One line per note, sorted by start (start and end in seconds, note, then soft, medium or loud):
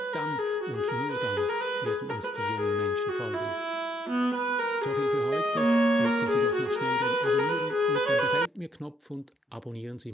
0.00 0.14 B4 medium
0.13 0.38 A#4 medium
0.39 0.63 G#4 medium
0.62 0.75 F#4 medium
0.76 0.88 G#4 medium
0.88 1.12 A#4 medium
1.12 1.36 B4 medium
1.37 1.49 G#4 medium
1.49 1.61 A#4 medium
1.61 1.86 B4 medium
1.86 1.94 G#4 medium
2.09 2.15 A#4 soft
2.24 2.29 B4 medium
2.36 2.60 A#4 medium
2.60 3.08 G#4 medium
3.09 3.33 F#4 medium
3.33 4.10 E4 medium
4.09 4.35 B3 medium
4.35 4.59 B4 medium
4.59 4.83 A#4 medium
4.84 5.31 G#4 medium
5.32 5.56 D#5 medium
5.56 6.02 A#3 medium
5.56 6.05 C#5 medium
6.05 6.29 A#4 medium
6.29 6.53 G#4 medium
6.54 6.65 F#4 medium
6.68 6.78 G#4 medium
6.78 7.01 A#4 medium
7.01 7.25 B4 medium
7.26 7.37 G#4 medium
7.38 7.49 A#4 medium
7.49 7.72 B4 medium
7.73 7.95 G#4 medium
7.95 8.07 B4 medium
8.08 8.19 C#5 medium
8.18 8.42 B4 medium
8.42 8.45 A#4 medium